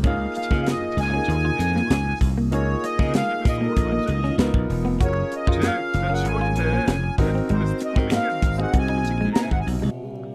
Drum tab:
HH |x-x-x-x-x-x-x-o-|x-x-x-x-x-x-x-o-|x-x-x-x-x-x-x-o-|x-x-x-x-x-x-x-o-|
SD |---oo------oo---|---oo-o----oo---|----o-o-----o---|---ooo------o---|
BD |o--o----------o-|---o--o-o----o--|o--o----------o-|---o--o-o----o--|